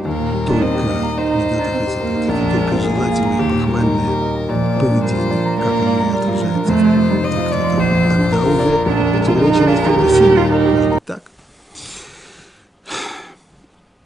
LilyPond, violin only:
\new Staff \with { instrumentName = "Violin" } { \time 4/4 \key ees \major \tempo 4 = 109 bes'4 ees''4 c''2 | bes'4 aes'4 g'8 bes'4. | d''4 c''4 bes'4 bes'4 | c''4 ees''8 d''8 c''4 bes'4 |
bes'1 | }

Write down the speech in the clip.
только медата хасидут, это только желательное, похвальное поведение, как оно и отражается в трактате, тогда уже противоречие не столько сильное. Может быть так–